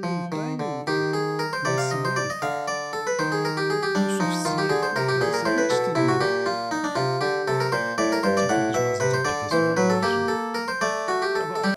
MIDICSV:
0, 0, Header, 1, 2, 480
1, 0, Start_track
1, 0, Tempo, 552995
1, 750, Time_signature, 6, 3, 24, 8
1, 750, Tempo, 518135
1, 2670, Tempo, 505476
1, 8910, Tempo, 532860
1, 10923, End_track
2, 0, Start_track
2, 0, Title_t, "Harpsichord"
2, 0, Program_c, 0, 6
2, 29, Note_on_c, 0, 53, 39
2, 203, Note_off_c, 0, 53, 0
2, 277, Note_on_c, 0, 51, 39
2, 449, Note_off_c, 0, 51, 0
2, 516, Note_on_c, 0, 50, 36
2, 686, Note_off_c, 0, 50, 0
2, 758, Note_on_c, 0, 67, 58
2, 759, Note_on_c, 0, 51, 42
2, 963, Note_off_c, 0, 67, 0
2, 1001, Note_on_c, 0, 68, 56
2, 1239, Note_on_c, 0, 70, 59
2, 1240, Note_off_c, 0, 68, 0
2, 1279, Note_off_c, 0, 51, 0
2, 1358, Note_off_c, 0, 70, 0
2, 1367, Note_on_c, 0, 72, 56
2, 1478, Note_on_c, 0, 74, 70
2, 1482, Note_off_c, 0, 72, 0
2, 1482, Note_on_c, 0, 48, 45
2, 1597, Note_off_c, 0, 74, 0
2, 1597, Note_on_c, 0, 77, 49
2, 1716, Note_off_c, 0, 77, 0
2, 1721, Note_on_c, 0, 75, 65
2, 1838, Note_off_c, 0, 75, 0
2, 1847, Note_on_c, 0, 72, 66
2, 1953, Note_on_c, 0, 74, 60
2, 1961, Note_off_c, 0, 72, 0
2, 1996, Note_off_c, 0, 48, 0
2, 2073, Note_off_c, 0, 74, 0
2, 2082, Note_on_c, 0, 75, 57
2, 2192, Note_on_c, 0, 77, 68
2, 2194, Note_on_c, 0, 50, 41
2, 2197, Note_off_c, 0, 75, 0
2, 2395, Note_off_c, 0, 77, 0
2, 2429, Note_on_c, 0, 74, 59
2, 2633, Note_off_c, 0, 74, 0
2, 2664, Note_on_c, 0, 69, 62
2, 2709, Note_off_c, 0, 50, 0
2, 2790, Note_off_c, 0, 69, 0
2, 2795, Note_on_c, 0, 71, 47
2, 2909, Note_on_c, 0, 72, 74
2, 2913, Note_on_c, 0, 51, 45
2, 2916, Note_off_c, 0, 71, 0
2, 3034, Note_off_c, 0, 72, 0
2, 3034, Note_on_c, 0, 68, 49
2, 3156, Note_off_c, 0, 68, 0
2, 3157, Note_on_c, 0, 70, 66
2, 3273, Note_on_c, 0, 67, 53
2, 3277, Note_off_c, 0, 70, 0
2, 3395, Note_off_c, 0, 67, 0
2, 3396, Note_on_c, 0, 68, 64
2, 3434, Note_off_c, 0, 51, 0
2, 3516, Note_on_c, 0, 67, 61
2, 3517, Note_off_c, 0, 68, 0
2, 3633, Note_on_c, 0, 62, 60
2, 3634, Note_on_c, 0, 55, 45
2, 3637, Note_off_c, 0, 67, 0
2, 3809, Note_off_c, 0, 55, 0
2, 3870, Note_on_c, 0, 63, 62
2, 3872, Note_on_c, 0, 53, 45
2, 3876, Note_off_c, 0, 62, 0
2, 4048, Note_off_c, 0, 53, 0
2, 4108, Note_on_c, 0, 65, 59
2, 4110, Note_on_c, 0, 51, 46
2, 4114, Note_off_c, 0, 63, 0
2, 4231, Note_on_c, 0, 67, 63
2, 4233, Note_off_c, 0, 65, 0
2, 4284, Note_off_c, 0, 51, 0
2, 4340, Note_on_c, 0, 68, 74
2, 4341, Note_on_c, 0, 50, 51
2, 4353, Note_off_c, 0, 67, 0
2, 4465, Note_on_c, 0, 72, 56
2, 4467, Note_off_c, 0, 68, 0
2, 4517, Note_off_c, 0, 50, 0
2, 4588, Note_off_c, 0, 72, 0
2, 4591, Note_on_c, 0, 48, 52
2, 4591, Note_on_c, 0, 70, 71
2, 4710, Note_off_c, 0, 70, 0
2, 4710, Note_on_c, 0, 67, 66
2, 4761, Note_off_c, 0, 48, 0
2, 4828, Note_off_c, 0, 67, 0
2, 4829, Note_on_c, 0, 46, 48
2, 4831, Note_on_c, 0, 68, 65
2, 4948, Note_off_c, 0, 68, 0
2, 4949, Note_on_c, 0, 70, 66
2, 4999, Note_off_c, 0, 46, 0
2, 5061, Note_on_c, 0, 72, 79
2, 5062, Note_on_c, 0, 45, 51
2, 5066, Note_off_c, 0, 70, 0
2, 5179, Note_on_c, 0, 71, 58
2, 5181, Note_off_c, 0, 72, 0
2, 5233, Note_off_c, 0, 45, 0
2, 5294, Note_on_c, 0, 47, 49
2, 5298, Note_on_c, 0, 69, 74
2, 5299, Note_off_c, 0, 71, 0
2, 5468, Note_off_c, 0, 47, 0
2, 5535, Note_on_c, 0, 64, 70
2, 5536, Note_on_c, 0, 48, 52
2, 5538, Note_off_c, 0, 69, 0
2, 5657, Note_off_c, 0, 64, 0
2, 5658, Note_on_c, 0, 66, 53
2, 5709, Note_off_c, 0, 48, 0
2, 5776, Note_on_c, 0, 46, 53
2, 5776, Note_on_c, 0, 67, 76
2, 5778, Note_off_c, 0, 66, 0
2, 6016, Note_off_c, 0, 67, 0
2, 6016, Note_on_c, 0, 65, 73
2, 6219, Note_off_c, 0, 65, 0
2, 6256, Note_on_c, 0, 63, 67
2, 6292, Note_off_c, 0, 46, 0
2, 6375, Note_off_c, 0, 63, 0
2, 6377, Note_on_c, 0, 62, 65
2, 6486, Note_on_c, 0, 48, 55
2, 6486, Note_on_c, 0, 65, 79
2, 6496, Note_off_c, 0, 62, 0
2, 6662, Note_off_c, 0, 48, 0
2, 6693, Note_off_c, 0, 65, 0
2, 6726, Note_on_c, 0, 67, 61
2, 6731, Note_on_c, 0, 50, 51
2, 6907, Note_off_c, 0, 50, 0
2, 6972, Note_off_c, 0, 67, 0
2, 6981, Note_on_c, 0, 48, 56
2, 6981, Note_on_c, 0, 69, 75
2, 7100, Note_off_c, 0, 69, 0
2, 7102, Note_on_c, 0, 70, 76
2, 7155, Note_off_c, 0, 48, 0
2, 7214, Note_on_c, 0, 72, 90
2, 7218, Note_on_c, 0, 46, 63
2, 7222, Note_off_c, 0, 70, 0
2, 7393, Note_off_c, 0, 46, 0
2, 7423, Note_off_c, 0, 72, 0
2, 7459, Note_on_c, 0, 74, 89
2, 7460, Note_on_c, 0, 45, 62
2, 7581, Note_off_c, 0, 74, 0
2, 7596, Note_on_c, 0, 70, 82
2, 7634, Note_off_c, 0, 45, 0
2, 7699, Note_on_c, 0, 72, 78
2, 7704, Note_on_c, 0, 43, 50
2, 7710, Note_off_c, 0, 70, 0
2, 7822, Note_off_c, 0, 72, 0
2, 7831, Note_on_c, 0, 74, 78
2, 7877, Note_off_c, 0, 43, 0
2, 7946, Note_on_c, 0, 78, 85
2, 7948, Note_off_c, 0, 74, 0
2, 7950, Note_on_c, 0, 45, 56
2, 8123, Note_off_c, 0, 45, 0
2, 8183, Note_on_c, 0, 76, 81
2, 8184, Note_on_c, 0, 47, 52
2, 8188, Note_off_c, 0, 78, 0
2, 8360, Note_off_c, 0, 47, 0
2, 8391, Note_off_c, 0, 76, 0
2, 8428, Note_on_c, 0, 48, 54
2, 8430, Note_on_c, 0, 71, 83
2, 8551, Note_off_c, 0, 71, 0
2, 8557, Note_on_c, 0, 72, 65
2, 8602, Note_off_c, 0, 48, 0
2, 8662, Note_on_c, 0, 74, 81
2, 8665, Note_on_c, 0, 50, 56
2, 8674, Note_off_c, 0, 72, 0
2, 8840, Note_off_c, 0, 50, 0
2, 8870, Note_off_c, 0, 74, 0
2, 8914, Note_on_c, 0, 72, 83
2, 8915, Note_on_c, 0, 52, 55
2, 9081, Note_off_c, 0, 52, 0
2, 9110, Note_off_c, 0, 72, 0
2, 9143, Note_on_c, 0, 71, 70
2, 9145, Note_on_c, 0, 54, 48
2, 9260, Note_off_c, 0, 71, 0
2, 9262, Note_on_c, 0, 69, 71
2, 9314, Note_off_c, 0, 54, 0
2, 9377, Note_on_c, 0, 67, 77
2, 9378, Note_on_c, 0, 58, 57
2, 9379, Note_off_c, 0, 69, 0
2, 9608, Note_on_c, 0, 69, 69
2, 9614, Note_off_c, 0, 67, 0
2, 9845, Note_on_c, 0, 70, 70
2, 9848, Note_off_c, 0, 69, 0
2, 9891, Note_off_c, 0, 58, 0
2, 9966, Note_on_c, 0, 72, 63
2, 9967, Note_off_c, 0, 70, 0
2, 10087, Note_on_c, 0, 57, 47
2, 10087, Note_on_c, 0, 74, 72
2, 10088, Note_off_c, 0, 72, 0
2, 10327, Note_on_c, 0, 66, 65
2, 10330, Note_off_c, 0, 74, 0
2, 10452, Note_off_c, 0, 66, 0
2, 10453, Note_on_c, 0, 67, 50
2, 10573, Note_on_c, 0, 69, 55
2, 10577, Note_off_c, 0, 67, 0
2, 10618, Note_off_c, 0, 57, 0
2, 10743, Note_off_c, 0, 69, 0
2, 10754, Note_on_c, 0, 69, 41
2, 10824, Note_off_c, 0, 69, 0
2, 10827, Note_on_c, 0, 67, 55
2, 10828, Note_on_c, 0, 55, 41
2, 10923, Note_off_c, 0, 55, 0
2, 10923, Note_off_c, 0, 67, 0
2, 10923, End_track
0, 0, End_of_file